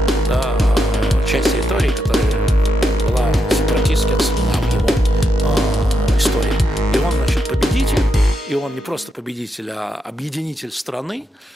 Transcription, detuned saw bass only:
0.00 0.24 G#1 loud
0.25 1.61 G#1 medium
1.63 1.78 A#1 medium
2.14 2.47 G#1 medium
2.48 2.98 G#1 medium
3.00 4.35 G#1 loud
4.37 4.53 A#1 medium
4.54 4.87 A#1 loud
4.88 5.21 G#1 loud
5.23 5.73 G#1 loud
5.74 7.10 G#1 loud
7.11 7.27 A#1 loud
7.80 7.95 G#1 loud
7.97 8.06 G#1 loud
8.14 8.30 G#1 loud

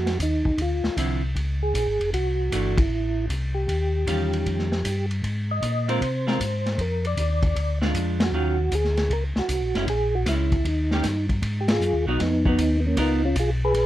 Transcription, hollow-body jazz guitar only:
0.97 1.20 D3 soft
0.97 1.21 F3 medium
0.97 1.21 C4 medium
0.97 1.21 E4 medium
2.52 2.75 E3 medium
2.52 2.76 A3 medium
2.52 2.76 D4 medium
4.07 4.66 D#3 medium
4.07 4.66 G3 medium
4.07 4.67 C#4 medium
4.07 4.67 F4 medium
5.88 6.00 G#3 medium
5.88 6.00 C4 medium
5.88 6.00 F4 medium
5.88 6.00 A#4 medium
6.27 6.38 G#3 medium
6.27 6.38 C4 medium
6.27 6.39 F4 medium
6.27 6.39 A#4 medium
7.81 8.30 G#3 medium
7.81 8.31 D4 medium
7.81 8.31 F4 medium
8.34 8.56 D#3 medium
8.34 8.57 F#3 medium
8.34 8.57 C#4 medium
8.34 8.57 F4 medium
9.75 9.87 G#3 medium
9.75 9.87 C#4 medium
9.75 9.87 E4 medium
10.28 10.50 G#3 soft
10.28 10.50 C#4 soft
10.28 10.51 E4 medium
10.92 11.03 D#3 medium
10.92 11.03 A#3 medium
10.92 11.03 C#4 medium
10.92 11.04 G4 medium
12.07 12.19 F#3 medium
12.07 12.19 B3 medium
12.07 12.19 D#4 medium
12.45 12.57 F#3 medium
12.45 12.57 B3 medium
12.45 12.58 D#4 medium
12.97 13.20 B3 medium
12.97 13.21 F4 medium
12.97 13.21 A#4 medium

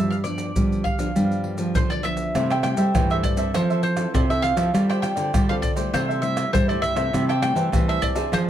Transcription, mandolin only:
0.00 0.10 E5 medium
0.10 0.15 F5 medium
0.24 0.81 D5 medium
0.84 1.71 F5 medium
1.75 1.77 C5 medium
1.75 1.90 C5 medium
1.90 1.92 D5 medium
1.90 2.04 D5 medium
2.03 2.05 E5 medium
2.03 2.47 E5 medium
2.51 2.62 G5 medium
2.64 3.11 G5 medium
3.11 3.16 E5 medium
3.23 3.54 D5 medium
3.55 3.82 C5 medium
3.83 4.14 C5 medium
4.14 4.19 D5 medium
4.30 4.45 E5 medium
4.42 4.89 F5 medium
4.90 5.01 G5 medium
5.02 5.49 G5 medium
5.49 5.54 F5 medium
5.62 5.70 D5 medium
5.94 6.24 C5 medium
6.22 6.50 E5 medium
6.53 6.67 C5 medium
6.69 6.83 D5 medium
6.82 7.24 E5 medium
7.29 7.41 G5 medium
7.43 7.84 G5 medium
7.89 8.04 E5 medium
8.02 8.33 D5 medium
8.34 8.41 C5 medium

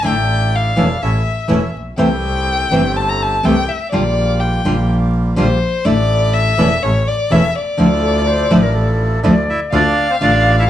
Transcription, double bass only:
0.05 0.74 A1 medium
0.77 0.98 E1 medium
1.01 1.22 A1 medium
1.50 1.71 E1 medium
1.74 1.97 A#1 medium
1.98 2.68 C2 medium
2.72 3.41 G1 medium
3.45 3.65 C2 medium
3.93 4.62 A#1 medium
4.65 5.34 A#1 medium
5.38 5.58 A#1 medium
5.86 6.54 A1 medium
6.59 6.79 E1 medium
6.83 7.03 A1 medium
7.31 7.51 E1 medium
7.79 8.47 D2 medium
8.51 9.20 A1 medium
9.24 9.44 D2 medium
9.73 9.93 D2 medium
10.21 10.69 A1 medium

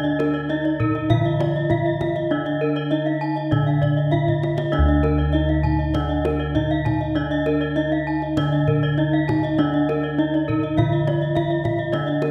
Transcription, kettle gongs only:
0.00 0.45 D3 medium
0.00 1.67 D4 medium
0.49 0.57 D#4 soft
1.10 2.88 D3 soft
1.70 1.78 D#4 soft
2.31 4.09 D4 soft
2.91 2.99 D#4 soft
3.52 5.30 D3 soft
4.12 4.20 D#4 soft
4.73 6.51 D4 medium
4.78 8.36 D2 medium
5.34 5.42 D#4 soft
6.56 6.64 D#4 soft
7.16 8.94 D4 medium
7.77 7.85 D#4 soft
8.38 10.15 D3 medium
8.98 9.06 D#4 soft
9.59 11.33 D4 medium
10.19 10.27 D#4 soft
10.77 12.30 D3 medium
11.36 11.44 D#4 soft
11.93 12.30 D4 medium

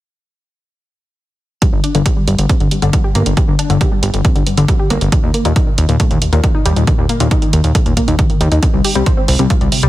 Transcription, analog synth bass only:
1.73 1.81 G1 medium
1.95 2.03 G1 medium
2.28 2.36 G1 medium
2.38 2.46 G1 medium
2.60 2.68 G1 medium
2.82 2.90 G1 medium
3.15 3.23 G1 medium
3.26 3.34 G1 medium
3.48 3.56 G1 medium
3.70 3.78 G1 medium
4.03 4.11 G1 medium
4.14 4.22 G1 medium
4.36 4.44 G1 medium
4.57 4.65 G1 medium
4.90 4.98 G1 medium
5.01 5.09 G1 medium
5.23 5.31 D#2 medium
5.45 5.53 D#2 medium
5.78 5.86 D#2 medium
5.89 5.97 D#2 medium
6.11 6.19 D#2 medium
6.33 6.41 D#2 medium
6.66 6.73 D#2 loud
6.76 6.84 D#2 medium
6.98 7.06 D#2 medium
7.20 7.28 D#2 medium
7.53 7.61 D#2 medium
7.64 7.72 D#2 medium
7.86 7.94 D#2 medium
8.08 8.16 D#2 medium
8.41 8.49 D#2 medium
8.52 8.60 D#2 medium
8.74 8.81 C2 medium
8.95 9.03 C2 medium
9.28 9.36 C2 medium
9.39 9.47 C2 medium
9.61 9.69 C2 medium
9.83 9.89 C2 medium

